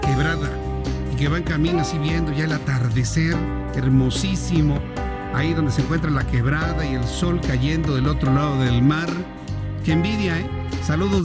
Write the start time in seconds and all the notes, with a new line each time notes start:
0.02 C2 G2 C3 G3 C4 D#4 G4, kick, closed hi-hat, crash, tambourine
0.43 closed hi-hat, tambourine
0.65 C2
0.85 C2, snare, closed hi-hat, tambourine
1.25 kick, closed hi-hat, tambourine
1.47 kick
1.67 C4 D#4 F4 G4, closed hi-hat, tambourine
2.08 kick, closed hi-hat, tambourine
2.49 snare, closed hi-hat, tambourine
2.91 G#1, closed hi-hat, tambourine
3.31 B1 B2 D3 G3 B3 D4 G4, closed hi-hat, tambourine
3.74 closed hi-hat, tambourine
3.94 B1
4.14 B1, snare, closed hi-hat, tambourine
4.55 kick, closed hi-hat, tambourine
4.76 kick
4.96 B3 D4 G4, kick, closed hi-hat, tambourine
5.38 G1, closed hi-hat, tambourine
5.78 B1, snare, closed hi-hat, tambourine
6.21 B1, kick, closed hi-hat, tambourine
6.61 C2 G2 C3 G3 C4 D#4 G4, kick, closed hi-hat, tambourine
7.03 closed hi-hat, tambourine
7.23 C2
7.43 C2, snare, closed hi-hat, tambourine
7.84 kick, closed hi-hat, tambourine
8.05 kick
8.25 C4 D#4 G4, closed hi-hat
8.66 kick, closed hi-hat, tambourine
9.07 snare, closed hi-hat, tambourine
9.48 G1, closed hi-hat, tambourine
9.89 F1 C3 F3 C4 F4 G#4, closed hi-hat, tambourine
10.31 closed hi-hat, tambourine
10.51 F1
10.72 F1, snare, closed hi-hat, tambourine
11.12 kick, closed hi-hat, tambourine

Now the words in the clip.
quebrada y que van camino así viendo ya el atardecer hermosísimo, ahí donde se encuentra la quebrada y el sol cayendo del otro lado del mar. Qué envidia, ¿eh? Saludos